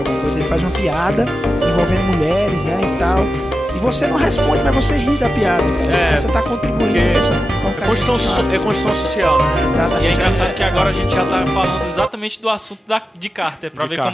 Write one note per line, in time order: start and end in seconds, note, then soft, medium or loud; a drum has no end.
0.05 0.22 C2 medium
0.05 0.22 C3 medium
0.05 0.23 D#3 medium
0.05 0.23 G3 medium
0.05 0.22 C4 medium
0.05 0.40 D#4 medium
0.05 0.21 G4 medium
0.05 high bongo medium
0.05 high conga soft
0.05 long guiro medium
0.23 0.48 C2 medium
0.23 0.38 D#3 medium
0.23 0.39 G3 medium
0.23 0.40 C4 medium
0.23 0.39 G4 medium
0.23 high conga soft
0.40 0.73 D#3 medium
0.40 0.74 G3 medium
0.40 0.74 C4 soft
0.40 0.74 G4 medium
0.40 high bongo medium
0.40 high conga medium
0.40 short guiro medium
0.49 0.65 C2 medium
0.57 high bongo soft
0.57 high conga loud
0.57 short guiro medium
0.66 0.83 C2 medium
0.75 0.92 C5 medium
0.75 muted nylon-string guitar stroke medium
0.75 high bongo medium
0.75 high conga soft
0.75 long guiro medium
0.92 1.17 C2 medium
0.92 1.26 D#5 medium
0.92 high bongo soft
0.92 high conga soft
1.09 1.26 D#3 soft
1.09 1.26 G3 medium
1.09 1.26 C4 medium
1.09 1.25 G4 medium
1.09 high bongo soft
1.09 low bongo medium
1.09 high conga medium
1.09 short guiro medium
1.18 1.35 A1 medium
1.26 1.44 D#3 medium
1.26 1.44 G3 medium
1.26 1.44 C4 medium
1.26 1.60 F4 medium
1.26 1.43 G4 medium
1.26 high bongo soft
1.26 short guiro medium
1.43 1.60 G1 medium
1.43 1.60 D3 medium
1.43 1.61 F3 medium
1.43 1.61 A#3 medium
1.43 1.60 D4 medium
1.43 1.59 G4 medium
1.43 high bongo medium
1.43 long guiro medium
1.61 1.86 G1 loud
1.61 1.77 F3 medium
1.61 1.77 A#3 medium
1.61 1.78 D4 medium
1.61 1.78 G4 medium
1.61 high conga soft
1.78 2.12 F3 medium
1.78 2.12 A#3 medium
1.78 2.12 D4 medium
1.78 1.95 F4 medium
1.78 2.13 G4 medium
1.78 high bongo medium
1.78 high conga medium
1.78 short guiro medium
1.88 2.04 G1 medium
1.95 2.29 G4 medium
1.95 high bongo soft
1.95 low conga medium
1.95 short guiro medium
2.05 2.21 G1 medium
2.13 muted nylon-string guitar stroke medium
2.13 high bongo medium
2.13 high conga soft
2.13 low conga medium
2.13 long guiro medium
2.30 2.55 G1 medium
2.30 2.47 D5 medium
2.30 high bongo soft
2.30 high conga soft
2.47 2.64 F3 medium
2.47 2.64 A#3 soft
2.47 2.64 D4 medium
2.47 2.81 G4 medium
2.47 2.63 G4 medium
2.47 high bongo soft
2.47 low bongo medium
2.47 high conga medium
2.47 short guiro medium
2.57 2.73 G1 medium
2.64 2.82 F3 medium
2.64 2.82 A#3 medium
2.64 2.82 D4 medium
2.64 2.81 G4 medium
2.64 high bongo soft
2.64 high conga soft
2.64 short guiro medium
2.81 2.99 C2 medium
2.81 2.99 C3 medium
2.81 2.99 D#3 medium
2.81 2.99 G3 medium
2.81 2.98 C4 medium
2.81 3.16 D#4 medium
2.81 2.98 G4 medium
2.81 high bongo medium
2.81 high conga soft
2.81 long guiro medium
2.99 3.24 C2 medium
2.99 3.15 D#3 medium
2.99 3.16 G3 medium
2.99 3.16 C4 medium
2.99 3.16 G4 medium
2.99 high conga soft
3.16 3.50 D#3 medium
3.16 3.50 G3 medium
3.16 3.51 C4 medium
3.16 3.50 G4 medium
3.16 3.51 G4 medium
3.16 high bongo medium
3.16 high conga loud
3.16 short guiro medium
3.26 3.42 C2 medium
3.34 high bongo soft
3.34 high conga medium
3.34 short guiro medium
3.43 3.59 C2 medium
3.51 3.68 C5 medium
3.51 muted nylon-string guitar stroke medium
3.51 high bongo medium
3.51 high conga soft
3.51 long guiro medium
3.69 3.93 C2 medium
3.69 4.02 D#5 medium
3.69 high bongo soft
3.69 high conga soft
3.86 4.02 D#3 medium
3.86 4.03 G3 medium
3.86 4.03 C4 medium
3.86 4.02 G4 medium
3.86 high bongo soft
3.86 low bongo medium
3.86 high conga medium
3.86 short guiro medium
3.95 4.11 C2 medium
4.03 4.20 D#3 medium
4.03 4.21 G3 medium
4.03 4.20 C4 medium
4.03 4.37 F4 medium
4.03 4.20 G4 medium
4.03 high bongo soft
4.03 high conga medium
4.03 short guiro medium
4.20 4.37 G1 medium
4.20 4.37 D3 medium
4.20 4.37 F3 medium
4.20 4.38 A#3 medium
4.20 4.37 D4 medium
4.20 4.36 G4 medium
4.20 high bongo medium
4.20 long guiro medium
4.37 4.63 G1 medium
4.37 4.54 F3 medium
4.37 4.55 A#3 medium
4.37 4.55 D4 medium
4.37 4.54 G4 medium
4.37 high conga soft
4.55 4.89 F3 medium
4.55 4.89 A#3 medium
4.55 4.90 D4 medium
4.55 4.72 F4 medium
4.55 4.90 G4 medium
4.55 high bongo medium
4.55 high conga loud
4.55 short guiro medium
4.64 4.81 G1 loud
4.72 5.06 G4 medium
4.72 high bongo soft
4.72 low conga medium
4.72 short guiro medium
4.81 4.98 G1 medium
4.90 muted nylon-string guitar stroke medium
4.90 high bongo medium
4.90 high conga soft
4.90 low conga medium
4.90 long guiro medium
5.07 5.32 G1 medium
5.07 5.24 D5 medium
5.07 high bongo soft
5.07 high conga soft
5.24 5.41 F3 soft
5.24 5.41 A#3 soft
5.24 5.41 D4 medium
5.24 5.58 G4 medium
5.24 5.40 G4 medium
5.24 high bongo soft
5.24 low bongo medium
5.24 high conga medium
5.24 short guiro medium
5.33 5.50 G1 medium
5.41 5.59 F3 soft
5.41 5.59 A#3 medium
5.41 5.59 D4 medium
5.41 5.58 G4 medium
5.41 high bongo soft
5.41 short guiro medium
5.59 5.76 C2 loud
5.59 5.76 C3 medium
5.59 5.76 D#3 medium
5.59 5.76 G3 medium
5.59 5.76 C4 medium
5.59 5.93 D#4 medium
5.59 5.75 G4 medium
5.59 high bongo loud
5.59 high conga soft
5.59 long guiro medium
5.76 6.01 C2 medium
5.76 5.92 D#3 medium
5.76 5.93 G3 medium
5.76 5.93 C4 medium
5.76 5.93 G4 medium
5.76 high conga soft
5.93 6.27 D#3 soft
5.93 6.28 G3 soft
5.93 6.28 C4 medium
5.93 6.27 G4 medium
5.93 6.28 G4 medium
5.93 high bongo loud
5.93 high conga loud
5.93 short guiro medium
6.02 6.19 C2 medium
6.11 high bongo medium
6.11 high conga loud
6.11 short guiro medium
6.20 6.36 C2 medium
6.28 6.45 C5 medium
6.28 muted nylon-string guitar stroke medium
6.28 low bongo loud
6.28 high conga soft
6.28 long guiro medium
6.45 6.61 A#1 medium
6.45 6.79 D#5 medium
6.45 low bongo medium
6.45 high conga soft
6.62 6.79 A1 medium
6.62 6.79 D#3 soft
6.62 6.80 G3 medium
6.62 6.79 C4 medium
6.62 6.78 G4 medium
6.62 low bongo medium
6.62 high conga medium
6.62 short guiro medium
6.79 6.96 G1 medium
6.79 6.97 D#3 medium
6.79 6.97 G3 medium
6.79 6.97 C4 medium
6.79 6.97 F4 medium
6.79 6.96 G4 medium
6.79 low bongo medium
6.79 short guiro medium
6.97 7.22 G1 medium
6.97 7.14 D3 medium
6.97 7.14 F3 medium
6.97 7.14 A#3 medium
6.97 7.14 D4 medium
6.97 7.13 G4 medium
6.97 cowbell loud
6.97 long guiro medium
7.14 7.30 F3 medium
7.14 7.31 A#3 medium
7.14 7.31 D4 medium
7.14 7.32 D4 medium
7.14 7.31 G4 medium
7.14 high conga soft
7.23 7.48 G1 medium
7.31 7.65 F3 medium
7.31 7.66 A#3 medium
7.31 7.66 D4 medium
7.31 7.49 F4 medium
7.31 7.66 G4 medium
7.31 cowbell medium
7.31 high conga loud
7.31 short guiro medium
7.49 7.66 G1 medium
7.49 7.83 G4 medium
7.49 low conga medium
7.49 short guiro medium
7.66 muted nylon-string guitar stroke medium
7.66 cowbell loud
7.66 high conga soft
7.66 low conga medium
7.66 long guiro medium
7.84 8.25 G1 loud
7.84 8.01 F4 medium
7.84 high conga soft
8.01 8.18 F3 medium
8.01 8.18 A#3 soft
8.01 8.18 D4 soft
8.01 8.17 G4 medium
8.01 8.35 D5 medium
8.01 cowbell medium
8.01 high conga medium
8.01 short guiro medium
8.18 8.35 F3 medium
8.18 8.36 A#3 medium
8.18 8.35 D4 medium
8.18 8.35 G4 medium
8.18 high conga soft
8.18 short guiro medium
8.27 8.35 G2 loud
8.35 8.60 C2 medium
8.35 8.52 C3 medium
8.35 8.52 D#3 medium
8.35 8.53 G3 medium
8.35 8.52 C4 medium
8.35 8.69 D#4 medium
8.35 8.52 G4 medium
8.35 cowbell loud
8.35 high conga soft
8.35 long guiro medium
8.52 8.69 D#3 medium
8.52 8.69 G3 medium
8.52 8.70 C4 medium
8.52 8.69 G4 medium
8.52 high conga soft
8.62 8.86 C2 medium
8.70 9.04 D#3 medium
8.70 9.04 G3 medium
8.70 9.04 C4 medium
8.70 8.87 G4 medium
8.70 9.04 G4 medium
8.70 cowbell medium
8.70 high conga loud
8.70 short guiro medium
8.87 9.04 C2 medium
8.87 9.21 D#4 medium
8.87 cowbell medium
8.87 high conga loud
8.87 short guiro medium
9.04 muted nylon-string guitar stroke medium
9.04 cowbell loud
9.04 high conga soft
9.04 long guiro medium
9.22 9.63 C2 loud
9.22 9.39 C5 medium
9.22 high conga soft
9.39 9.56 D#3 soft
9.39 9.56 G3 medium
9.39 9.55 C4 medium
9.39 9.56 D#4 medium
9.39 9.54 G4 medium
9.39 cowbell medium
9.39 high conga medium
9.39 short guiro medium
9.56 9.73 D#3 medium
9.56 9.73 G3 medium
9.56 9.73 C4 medium
9.56 9.90 F4 medium
9.56 9.73 G4 medium
9.56 short guiro medium
9.65 9.73 C3 loud
9.73 9.98 G1 loud
9.73 9.90 D3 medium
9.73 9.90 F3 medium
9.73 9.91 A#3 medium
9.73 9.90 D4 medium
9.73 9.89 G4 medium
9.73 cowbell loud
9.73 long guiro medium
9.91 10.07 F3 medium
9.91 10.08 A#3 medium
9.91 10.08 D4 medium
9.91 10.07 G4 medium
9.91 high conga soft
9.99 10.24 G1 medium
10.08 10.42 F3 medium
10.08 10.42 A#3 medium
10.08 10.43 D4 medium
10.08 10.25 F4 medium
10.08 10.43 G4 medium
10.08 cowbell medium
10.08 high conga loud
10.08 short guiro medium
10.25 10.42 G1 loud
10.25 10.59 G4 medium
10.25 low conga medium
10.25 short guiro medium
10.43 muted nylon-string guitar stroke medium
10.43 cowbell loud
10.43 high conga soft
10.43 long guiro medium
10.60 11.01 G1 loud
10.60 10.77 F4 medium
10.60 high conga soft
10.77 10.94 F3 medium
10.77 10.94 A#3 medium
10.77 10.94 D4 medium
10.77 10.93 G4 medium
10.77 11.11 D5 medium
10.77 cowbell medium
10.77 high conga medium
10.77 short guiro medium
10.95 11.12 F3 medium
10.95 11.12 A#3 medium
10.95 11.11 D4 medium
10.95 11.11 G4 medium
10.95 short guiro medium
11.03 11.11 G2 medium
11.11 11.36 C2 medium
11.11 11.28 C3 medium
11.11 11.28 D#3 medium
11.11 11.29 G3 medium
11.11 11.28 C4 medium
11.11 11.45 D#4 medium
11.11 11.27 G4 medium
11.11 cowbell loud
11.11 high conga soft
11.11 long guiro medium
11.29 11.45 D#3 medium
11.29 11.46 G3 medium
11.29 11.46 C4 medium
11.29 11.45 G4 medium
11.29 high conga soft
11.38 11.62 C2 medium
11.46 11.80 D#3 medium
11.46 11.80 G3 medium
11.46 11.80 C4 medium
11.46 11.63 G4 medium
11.46 11.80 G4 medium
11.46 cowbell medium
11.46 high conga loud
11.46 short guiro medium
11.63 11.80 C2 loud
11.63 11.97 D#4 medium
11.63 cowbell medium
11.63 high conga loud
11.63 short guiro medium
11.81 muted nylon-string guitar stroke medium
11.81 cowbell loud
11.81 high conga soft
11.81 long guiro medium
11.98 12.09 C2 medium
11.98 12.09 C5 medium
11.98 high conga soft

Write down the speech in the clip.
alguma coisa, ele faz uma piada envolvendo mulheres, né, e tal. E você não responde, mas você ri da piada, cara. É, Cara, você tá contribuindo pra essa É porcaria. construção, continuar. so- é construção social, né? Exatamente. E é engraçado É, que é, agora cara. a gente já tá falando exatamente do assunto da, de Carter, pra De ver Carter.